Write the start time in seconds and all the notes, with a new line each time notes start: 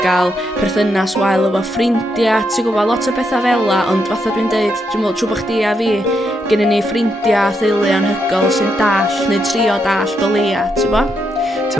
Already playing: F#4 C5 D#5
0.18 A#5
0.36 D#4 D#5
0.56 C#4 C5
0.76 F#4
0.97 F#5
1.15 C4 A#5
1.34 D#4 F4 C5
1.54 C#4
1.75 F5
1.94 C#4 G#5
2.14 F4 D#5
2.33 C5
2.53 G#5
2.72 D#4 D#5
2.92 C#4 C5
3.12 F4
3.31 F5
3.51 C4 G#5
3.70 D#4 C5
3.90 C#4
4.09 F5
4.29 C#4 G#5
4.49 F4 D#5
4.69 C5
4.88 G#5
5.07 D#4 D#5
5.27 C#4 C5
5.47 F4
5.66 F5
5.86 C4 G#5
6.04 C4 C#4 G4 A#4 C#5
6.26 D#4
6.44 C#4 D#5
6.64 F5
6.83 C#4 C#5
7.04 F4
7.23 A#4 F5
7.42 C#5
7.63 D#4 A#4
7.83 C#4
8.02 F4 D#5
8.22 F5
8.41 C4 A#4
8.61 D#4
8.80 C#4 D#5
8.99 F5
9.18 C#4 C#5
9.39 F4
9.58 A#4 F5
9.78 C#5
9.98 D#4 A#4
10.18 C#4
10.37 F4 D#5
10.57 F5
10.76 C4 G4 G#4 C5
10.96 F4
11.16 D#4 D#5
11.36 F5
11.55 D#4 C5
11.74 G4